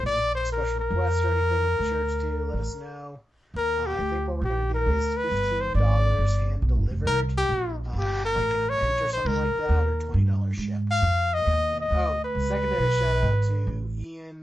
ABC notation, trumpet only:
X:1
M:4/4
L:1/8
Q:"Swing" 1/4=136
K:Bb
V:1 name="Trumpet"
d c B B4- B- | B6 z2 | [K:Ablyd] B G2 z G B2 _c- | _c =c d4 z2 |
B G2 z G B2 _d- | _d c B4 z2 | z f2 e2 e2 _c- | _c6- c z |]